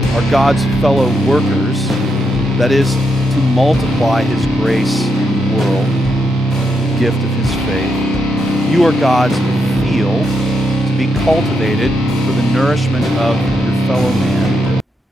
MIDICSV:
0, 0, Header, 1, 4, 480
1, 0, Start_track
1, 0, Tempo, 927357
1, 17, Time_signature, 4, 2, 24, 8
1, 7662, End_track
2, 0, Start_track
2, 0, Title_t, "Distorted electric guitar"
2, 0, Program_c, 0, 30
2, 12, Note_on_c, 0, 36, 84
2, 21, Note_on_c, 0, 43, 89
2, 31, Note_on_c, 0, 48, 104
2, 963, Note_off_c, 0, 43, 0
2, 965, Note_off_c, 0, 36, 0
2, 967, Note_on_c, 0, 36, 80
2, 976, Note_on_c, 0, 43, 77
2, 985, Note_off_c, 0, 48, 0
2, 987, Note_on_c, 0, 48, 84
2, 1920, Note_off_c, 0, 36, 0
2, 1920, Note_off_c, 0, 43, 0
2, 1922, Note_on_c, 0, 36, 82
2, 1931, Note_on_c, 0, 43, 99
2, 1937, Note_off_c, 0, 48, 0
2, 1939, Note_on_c, 0, 48, 99
2, 2877, Note_off_c, 0, 43, 0
2, 2883, Note_off_c, 0, 36, 0
2, 2885, Note_on_c, 0, 36, 87
2, 2892, Note_on_c, 0, 43, 84
2, 2898, Note_off_c, 0, 48, 0
2, 2900, Note_on_c, 0, 48, 74
2, 3837, Note_off_c, 0, 43, 0
2, 3857, Note_off_c, 0, 36, 0
2, 3859, Note_on_c, 0, 36, 99
2, 3864, Note_on_c, 0, 43, 98
2, 3871, Note_off_c, 0, 48, 0
2, 3873, Note_on_c, 0, 48, 100
2, 4803, Note_off_c, 0, 43, 0
2, 4812, Note_off_c, 0, 36, 0
2, 4814, Note_on_c, 0, 36, 87
2, 4824, Note_on_c, 0, 43, 81
2, 4831, Note_off_c, 0, 48, 0
2, 4833, Note_on_c, 0, 48, 93
2, 5763, Note_off_c, 0, 43, 0
2, 5768, Note_off_c, 0, 36, 0
2, 5770, Note_on_c, 0, 36, 84
2, 5779, Note_on_c, 0, 43, 102
2, 5780, Note_off_c, 0, 48, 0
2, 5782, Note_on_c, 0, 48, 93
2, 6717, Note_off_c, 0, 36, 0
2, 6721, Note_off_c, 0, 43, 0
2, 6723, Note_off_c, 0, 48, 0
2, 6725, Note_on_c, 0, 36, 79
2, 6736, Note_on_c, 0, 43, 81
2, 6740, Note_on_c, 0, 48, 84
2, 7662, Note_off_c, 0, 36, 0
2, 7662, Note_off_c, 0, 43, 0
2, 7662, Note_off_c, 0, 48, 0
2, 7662, End_track
3, 0, Start_track
3, 0, Title_t, "Picked electric bass"
3, 0, Program_c, 1, 34
3, 18, Note_on_c, 1, 24, 84
3, 324, Note_off_c, 1, 24, 0
3, 496, Note_on_c, 1, 31, 95
3, 802, Note_off_c, 1, 31, 0
3, 977, Note_on_c, 1, 33, 94
3, 1283, Note_off_c, 1, 33, 0
3, 1457, Note_on_c, 1, 36, 82
3, 1763, Note_off_c, 1, 36, 0
3, 1930, Note_on_c, 1, 33, 86
3, 2238, Note_off_c, 1, 33, 0
3, 2417, Note_on_c, 1, 31, 91
3, 2723, Note_off_c, 1, 31, 0
3, 2894, Note_on_c, 1, 33, 86
3, 3201, Note_off_c, 1, 33, 0
3, 3373, Note_on_c, 1, 34, 89
3, 3680, Note_off_c, 1, 34, 0
3, 3853, Note_on_c, 1, 24, 89
3, 4160, Note_off_c, 1, 24, 0
3, 4329, Note_on_c, 1, 31, 89
3, 4637, Note_off_c, 1, 31, 0
3, 4817, Note_on_c, 1, 33, 94
3, 5123, Note_off_c, 1, 33, 0
3, 5296, Note_on_c, 1, 36, 78
3, 5602, Note_off_c, 1, 36, 0
3, 5777, Note_on_c, 1, 33, 93
3, 6082, Note_off_c, 1, 33, 0
3, 6255, Note_on_c, 1, 31, 90
3, 6561, Note_off_c, 1, 31, 0
3, 6733, Note_on_c, 1, 33, 83
3, 7040, Note_off_c, 1, 33, 0
3, 7213, Note_on_c, 1, 34, 83
3, 7520, Note_off_c, 1, 34, 0
3, 7662, End_track
4, 0, Start_track
4, 0, Title_t, "Drums"
4, 15, Note_on_c, 9, 49, 109
4, 17, Note_on_c, 9, 36, 96
4, 67, Note_off_c, 9, 49, 0
4, 69, Note_off_c, 9, 36, 0
4, 376, Note_on_c, 9, 36, 76
4, 428, Note_off_c, 9, 36, 0
4, 499, Note_on_c, 9, 46, 56
4, 551, Note_off_c, 9, 46, 0
4, 746, Note_on_c, 9, 38, 34
4, 798, Note_off_c, 9, 38, 0
4, 978, Note_on_c, 9, 46, 62
4, 984, Note_on_c, 9, 38, 120
4, 1029, Note_off_c, 9, 46, 0
4, 1036, Note_off_c, 9, 38, 0
4, 1215, Note_on_c, 9, 36, 72
4, 1267, Note_off_c, 9, 36, 0
4, 1456, Note_on_c, 9, 46, 63
4, 1508, Note_off_c, 9, 46, 0
4, 1932, Note_on_c, 9, 46, 57
4, 1933, Note_on_c, 9, 36, 110
4, 1984, Note_off_c, 9, 46, 0
4, 1985, Note_off_c, 9, 36, 0
4, 2293, Note_on_c, 9, 36, 89
4, 2344, Note_off_c, 9, 36, 0
4, 2410, Note_on_c, 9, 46, 55
4, 2462, Note_off_c, 9, 46, 0
4, 2656, Note_on_c, 9, 38, 33
4, 2708, Note_off_c, 9, 38, 0
4, 2889, Note_on_c, 9, 46, 57
4, 2895, Note_on_c, 9, 38, 118
4, 2941, Note_off_c, 9, 46, 0
4, 2947, Note_off_c, 9, 38, 0
4, 3132, Note_on_c, 9, 36, 75
4, 3183, Note_off_c, 9, 36, 0
4, 3368, Note_on_c, 9, 46, 62
4, 3419, Note_off_c, 9, 46, 0
4, 3849, Note_on_c, 9, 46, 53
4, 3853, Note_on_c, 9, 36, 100
4, 3901, Note_off_c, 9, 46, 0
4, 3905, Note_off_c, 9, 36, 0
4, 4214, Note_on_c, 9, 36, 85
4, 4266, Note_off_c, 9, 36, 0
4, 4334, Note_on_c, 9, 46, 56
4, 4386, Note_off_c, 9, 46, 0
4, 4811, Note_on_c, 9, 46, 61
4, 4818, Note_on_c, 9, 38, 120
4, 4863, Note_off_c, 9, 46, 0
4, 4869, Note_off_c, 9, 38, 0
4, 5056, Note_on_c, 9, 36, 79
4, 5108, Note_off_c, 9, 36, 0
4, 5296, Note_on_c, 9, 46, 59
4, 5348, Note_off_c, 9, 46, 0
4, 5775, Note_on_c, 9, 46, 55
4, 5776, Note_on_c, 9, 36, 114
4, 5827, Note_off_c, 9, 46, 0
4, 5828, Note_off_c, 9, 36, 0
4, 6136, Note_on_c, 9, 36, 84
4, 6187, Note_off_c, 9, 36, 0
4, 6253, Note_on_c, 9, 46, 65
4, 6305, Note_off_c, 9, 46, 0
4, 6737, Note_on_c, 9, 46, 55
4, 6743, Note_on_c, 9, 38, 123
4, 6788, Note_off_c, 9, 46, 0
4, 6795, Note_off_c, 9, 38, 0
4, 6976, Note_on_c, 9, 36, 76
4, 7028, Note_off_c, 9, 36, 0
4, 7219, Note_on_c, 9, 46, 55
4, 7271, Note_off_c, 9, 46, 0
4, 7465, Note_on_c, 9, 38, 64
4, 7517, Note_off_c, 9, 38, 0
4, 7581, Note_on_c, 9, 43, 92
4, 7633, Note_off_c, 9, 43, 0
4, 7662, End_track
0, 0, End_of_file